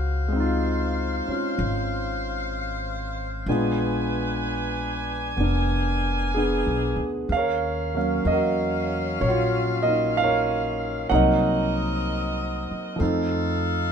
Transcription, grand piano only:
Already playing: F#4
0.28 G#3
0.32 C4 D#4
0.40 F4
1.28 C#4 F4
3.48 G#3 B3 D4 F4
5.37 B3 D4
6.34 B3 D4 G#4
7.32 F5
7.37 A#4 C#5
7.95 F#3 A#3 C#4 F5
8.27 D#5
8.32 F#4 A#4
9.21 C#5
9.28 F4 F#4
9.83 A#3 D#5
9.88 D#4
10.17 F5
10.24 A#4 C#5
11.09 F#3 A#3 C4 D#4 F#5
11.14 A#4 D#5
12.96 F3 A3
13.00 C4 D#4

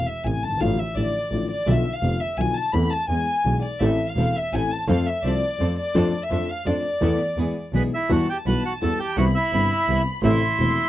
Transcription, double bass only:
0.25 A1
0.43 G1
0.60 A1
0.96 A1
1.31 A1
1.67 B1
2.03 F1
2.38 B1
2.73 E2
3.09 E2
3.45 B1
3.81 A1
4.16 E1
4.53 A1
4.88 F2
5.23 C2
5.59 F2
5.95 F2
6.30 F2
6.66 F2
7.01 E2
7.37 E2
7.72 B1
8.10 E2
8.46 B1
8.82 E2
9.17 C2
9.53 G1
9.88 C2
10.23 A1
10.60 E1

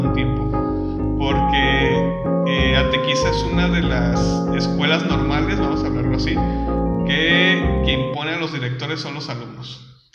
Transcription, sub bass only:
0.05 G#1
0.68 F#1
0.99 G#1
1.31 A#1
1.94 F1
2.58 C2
3.21 G#1
3.52 A#1
3.84 A#1
4.15 G#1
4.47 F1
5.10 G#1
5.73 F#1
6.05 G#1
6.36 A#1
6.99 F1
7.63 C2

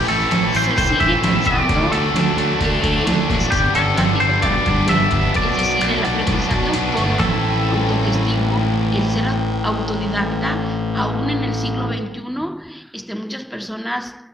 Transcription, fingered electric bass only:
0.10 A1
0.32 A1
0.55 A1
0.78 C2
1.01 A1
1.23 A1
1.46 C2
1.70 D2
1.92 D2
2.14 D2
2.37 D2
2.61 D2
2.83 D2
3.07 D2
3.30 A1
3.52 G1
3.76 G1
3.99 G1
4.22 G1
4.44 B1
4.66 G1
4.90 G1
5.13 G1
5.36 B1
5.60 B1
5.82 B1
6.07 B1
6.28 B1
6.51 B1
6.76 B1
6.98 G1
7.20 A1

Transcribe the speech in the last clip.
Se sigue pensando que necesitan látigo para aprender, es decir, el aprendizaje autónomo, autogestivo, el ser autodidacta, aún en el siglo XXI, este, muchas personas